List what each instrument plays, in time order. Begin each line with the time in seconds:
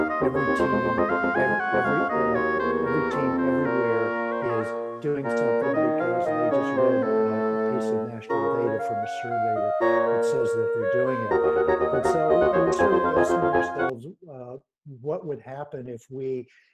0.09 oboe D#5, flute C6
0.21 bassoon D#2, french horn C4, clarinet F#4
0.33 bassoon D#2, french horn C4, clarinet C4, oboe C#5
0.47 bassoon D#2, french horn C4, clarinet D#4
0.58 bassoon F2, french horn G#3, clarinet F4, oboe C5
0.71 bassoon F2, french horn G#3, clarinet G#3
0.84 bassoon F2, french horn G#3, clarinet C4
0.97 bassoon F2, french horn G#3, clarinet F4, oboe D#5
1.09 bassoon F2, french horn G#3, clarinet G#3, oboe F5
1.22 bassoon F2, french horn G#3, clarinet C4
1.35 bassoon F2, french horn G#3, clarinet F4, oboe G#5
1.48 bassoon F2, clarinet G#3, french horn G#3
1.60 oboe F#5, flute C#6
1.72 bassoon F2, french horn G#3, clarinet F4
1.84 bassoon F2, clarinet G#3, french horn G#3, oboe F5
1.97 bassoon F2, french horn G#3, clarinet C#4
2.09 bassoon D#2, french horn A#3, clarinet F#4, oboe D#5, flute A#5
2.35 oboe C#5, flute C6
2.59 bassoon E2, french horn A#3, clarinet G4, oboe C5, flute C#6
2.85 oboe A#4
3.12 bassoon F2, french horn C4, clarinet F4, oboe A4, flute C6
3.38 oboe C5
3.65 bassoon A#2, french horn A#3, clarinet F4, oboe A#4, flute C#6
4.32 oboe C5
4.42 oboe A#4
4.50 oboe G#4
4.61 oboe A#4
5.24 bassoon A#2, french horn A#3, oboe A#4, flute A#4, clarinet A#4
5.62 bassoon C#3, french horn C#4, oboe C#5, flute C#5, clarinet C#5
5.74 bassoon D#3, french horn D#4, oboe D#5, flute D#5, clarinet D#5
6.00 bassoon F3, french horn F4, flute F5, oboe F5, clarinet F5
6.25 bassoon D#3, french horn D#4, flute D#5, oboe D#5, clarinet D#5
6.51 bassoon C#3, french horn C#4, oboe C#5, clarinet C#5, flute C#5
6.76 bassoon C3, french horn C4, clarinet C5, flute C5, oboe C5
7.03 bassoon A2, french horn A3, clarinet A4, oboe A4, flute A4
8.29 bassoon C#3, french horn F4, clarinet A#4, oboe A#5, flute C#6
8.36 clarinet G#4
8.43 clarinet A#4
8.67 clarinet C#5
8.79 clarinet F5
9.03 clarinet F#5
9.30 clarinet F5
9.56 clarinet D#5
9.81 bassoon A#2, french horn F4, clarinet C#5, oboe A#5, flute C#6
10.06 clarinet A#4
10.82 clarinet C#5
11.05 clarinet C5
11.31 bassoon D#2, french horn F#4, clarinet A#4, oboe A#5, flute D#6
11.43 bassoon D#2, french horn F#4, oboe D#5
11.55 bassoon D#2, french horn F#4, oboe F#5
11.67 bassoon D#2, french horn F#4, clarinet C#5, oboe A#5
11.80 bassoon D#2, french horn F#4, oboe D#5, clarinet D#5
11.92 bassoon D#2, french horn F#4, oboe F#5
12.03 bassoon D#2, french horn F#4, clarinet F5, oboe A#5
12.28 bassoon D#2, french horn F#4, clarinet D#5, oboe D#5, flute C6
12.41 bassoon D#2, french horn F#4, oboe F#5
12.53 bassoon D#2, french horn F#4, oboe C5, clarinet C#5
12.66 bassoon D#2, french horn F#4, oboe D#5
12.79 bassoon F2, french horn F4, clarinet C5, oboe G#5
12.91 bassoon F2, french horn F4, oboe C5
13.03 bassoon F2, french horn F4, oboe F5
13.16 bassoon F2, french horn F4, clarinet D#5, oboe G#5
13.28 bassoon F2, french horn F4, oboe C5, clarinet F5
13.42 bassoon F2, french horn F4, oboe F5
13.52 bassoon F2, french horn F4, clarinet G#5, oboe G#5
13.78 bassoon F2, french horn F4, oboe F5, clarinet F#5, flute C#6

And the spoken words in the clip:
every teen every every, uh, every teen everywhere is doing something because they just read uh, a piece of national data from a survey that, that says that they're doing it and so we started asking ourselves uh, what would happen if we